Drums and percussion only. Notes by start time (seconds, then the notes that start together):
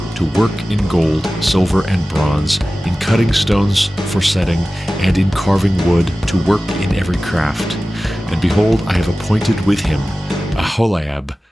0.12 crash
0.34 snare, crash
0.57 crash
0.78 kick, crash
1.02 crash
1.24 snare, crash
1.47 kick, crash
1.70 kick, crash
1.93 crash
2.15 snare, crash
2.38 crash
2.61 kick, crash
2.84 crash
3.07 snare, crash
3.29 kick, crash
3.52 kick, crash
3.75 crash
3.97 snare, crash
4.20 crash
4.42 kick, crash
4.65 crash
4.87 snare, crash
5.10 kick, crash
5.33 kick, crash
5.55 crash
5.78 snare, crash
6.01 crash
6.23 kick, crash
6.46 crash
6.68 snare, crash
6.90 kick, crash
7.14 kick, crash
7.37 crash
7.59 snare, crash
7.82 crash
8.05 kick, crash
8.28 crash
8.50 snare, crash
8.72 kick, crash
8.95 kick, crash
9.17 crash
9.41 snare, crash
9.63 crash
9.84 kick, crash
10.07 crash
10.30 snare, crash
10.52 kick, crash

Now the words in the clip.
to work in gold, silver, and bronze, in cutting stones for setting, and in carving wood, to work in every craft. And behold, I have appointed with him Oholiab,